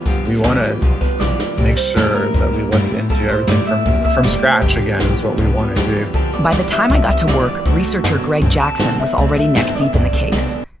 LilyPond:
<<
  \new Staff \with { instrumentName = "Clean electric guitar" } { \time 4/4 \key g \mixolydian \tempo 4 = 158 r2 r8 b'8 d''4~ | d''8 c''8 a'8 bes'2 r8 | a'8 c''8 d''8 e''4 e''8 d''8 c''8 | g'2 r2 |
a'8 d''8 d''8 e''4 e''8 d''8 d''8 | fis'2 r8 a''4 e''8 | d''8 e''4 e''8 d''2 | }
  \new Staff \with { instrumentName = "Steel-string acoustic guitar" } { \time 4/4 \key g \mixolydian <g, d f b f' g'>8 <f b f' g'>8 <g, d f b f' g'>8 <f b f' g'>8 <f b f' g'>8 <f b f' g'>8 <g, d f b f' g'>8 <f b f' g'>8 | <c g bes e' g'>8 <bes e' g'>8 <c g bes e' g'>8 <bes e' g'>8 <g bes e' g'>8 <bes e' g'>8 <c g bes e' g'>8 <bes e' g'>8 | <c g bes e' g'>8 <bes e' g'>8 <c g bes e' g'>8 <bes g'>8 <g bes e' g'>8 <bes e' g'>8 <c g bes e' g'>8 <bes e' g'>8 | <g, d f b d' g'>8 <f b d' g'>8 <g, d f b d' g'>8 <f b d' g'>8 <f b d' g'>8 <f b d' g'>8 <g, d f b d' g'>8 <f b d' g'>8 |
<g, d f b d' g'>8 <f b d' g'>8 <g, d f b d' g'>8 <f b d' g'>8 <f b d' g'>8 <f b d' g'>8 <g, d f b d' g'>8 <f b d' g'>8 | <d fis c' d' a'>8 <c' d' a'>8 <d fis c' d' a'>8 <c' d' a'>8 <fis c' d' a'>8 <c' d' a'>8 <d fis c' d' a'>8 <c' d' a'>8 | <d fis c' d' a'>8 <d' a'>8 <d fis c' d' a'>8 <c' d' a'>8 <fis c' d' a'>8 <c' d' a'>8 <d fis c' d' a'>8 <c' d' a'>8 | }
  \new Staff \with { instrumentName = "Clean electric guitar" } { \clef bass \time 4/4 \key g \mixolydian <g, d>8 <g, d>8 <g, e>8 <g, e>8 <g, f>8 <g, f>8 <g, e>8 <g, e>8 | <c g>8 <c g>8 <c a>8 <c a>8 <c bes>8 <c bes>8 <c a>8 <c a>8 | <c g>8 <c g>8 <c a>8 <c a>8 <c bes>8 <c bes>8 <c a>8 <c a>8 | <g, d>8 <g, d>8 <g, e>8 <g, e>8 <g, f>8 <g, f>8 <g, e>8 <g, e>8 |
<g, d>8 <g, d>8 <g, e>8 <g, e>8 <g, f>8 <g, f>8 <g, e>8 <g, e>8 | <d a>8 <d a>8 <d b>8 <d b>8 <d c'>8 <d c'>8 <d b>8 <d b>8 | <d a>8 <d a>8 <d b>8 <d b>8 <d c'>8 <d c'>8 <d b>8 <d b>8 | }
  \new Staff \with { instrumentName = "Upright bass" } { \clef bass \time 4/4 \key g \mixolydian f,8 d,8 d,8 r8 b,,8 r8 b,,8 r8 | c,8 r8 e,8 r8 f,8 r8 g,8 r8 | bes,8 g,8 g,8 r8 e,8 r8 f,,8 r8 | g,,8 r8 b,,8 r8 c,8 r8 d,8 r8 |
f,8 d,8 d,8 r8 b,,8 r8 cis,8 r8 | d,8 r8 fis,8 r8 g,8 r8 a,8 r8 | c8 a,8 a,8 r8 fis,8 r8 c,8 r8 | }
  \new DrumStaff \with { instrumentName = "Drums" } \drummode { \time 4/4 <hh bd>8 hh8 <hh sn>8 hh8 <hh bd>8 <hh bd>8 sn8 sn8 | <hh bd>8 hh8 <hh sn>8 hh8 <hh bd>8 hh8 <hh sn>8 hh8 | <hh bd>8 hh8 <hh sn>8 hh8 <hh bd>8 <hh bd>8 <hh sn>8 hh8 | <hh bd>8 hh8 <hh sn>8 hh8 <hh bd>8 hh8 <hh sn>8 hh8 |
<hh bd>8 hh8 <hh sn>8 hh8 <hh bd>8 <hh bd>8 <hh sn>8 hh8 | <hh bd>8 hh8 <hh sn>8 hh8 <hh bd>8 hh8 <hh sn>8 hh8 | <hh bd>8 hh8 <hh sn>8 hh8 <hh bd>8 <hh bd>8 <hh sn>8 hh8 | }
>>